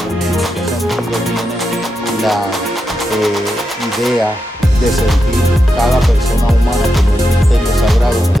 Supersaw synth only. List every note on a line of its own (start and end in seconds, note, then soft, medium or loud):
0.09 0.53 F4 medium
0.09 0.53 G#4 medium
0.09 0.53 D#5 loud
0.56 0.73 F4 medium
0.56 0.73 G#4 medium
0.56 0.73 C5 medium
0.91 1.23 F4 medium
0.91 1.23 A#4 medium
0.91 1.23 C#5 medium
1.26 1.58 F4 medium
1.26 1.58 A#4 medium
1.26 1.58 C#5 loud
1.60 1.82 F4 medium
1.60 1.82 A#4 medium
1.60 1.82 C#5 medium
1.84 2.16 F4 medium
1.84 2.16 A#4 medium
1.84 2.16 C#5 medium
2.18 2.51 F4 medium
2.18 2.51 A#4 medium
2.18 2.51 C#5 loud
2.53 2.75 F4 medium
2.53 2.75 A#4 medium
2.53 2.75 C#5 loud
2.77 3.09 A#4 medium
2.77 3.09 C5 medium
3.12 3.22 F4 loud
3.12 3.22 A#4 medium
3.12 3.21 C5 loud
3.23 3.55 F4 medium
3.23 3.55 A#4 medium
3.58 3.68 F4 loud
3.58 3.68 A#4 medium
3.58 3.68 C5 loud
3.70 3.91 F4 medium
3.70 3.91 A#4 medium
3.70 3.91 C5 medium
3.93 4.15 F4 medium
3.93 4.14 A#4 medium
3.93 4.14 C5 medium
4.63 4.95 F4 medium
4.63 4.95 G#4 medium
4.63 4.95 C5 medium
4.98 5.30 F4 loud
4.98 5.30 G#4 medium
4.98 5.30 C5 loud
5.33 5.65 F4 medium
5.33 5.65 G#4 medium
5.33 5.65 C5 loud
5.67 6.11 F4 loud
5.67 6.11 G#4 medium
5.67 6.11 D#5 loud
6.14 6.31 F4 medium
6.14 6.31 G#4 medium
6.14 6.31 C5 medium
6.49 6.81 F4 medium
6.49 6.81 G#4 medium
6.49 6.81 C5 medium
6.84 7.16 F4 loud
6.84 7.16 G#4 medium
6.84 7.16 C5 loud
7.19 7.51 F4 medium
7.19 7.51 G#4 medium
7.19 7.51 C5 loud
7.54 7.97 F4 medium
7.54 7.97 G#4 medium
7.54 7.97 D#5 loud
8.00 8.17 F4 medium
8.00 8.17 G#4 medium
8.00 8.17 C5 medium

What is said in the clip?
último y qué sentido tiene la eh, idea de sentir cada persona humana como un misterio sagrado en el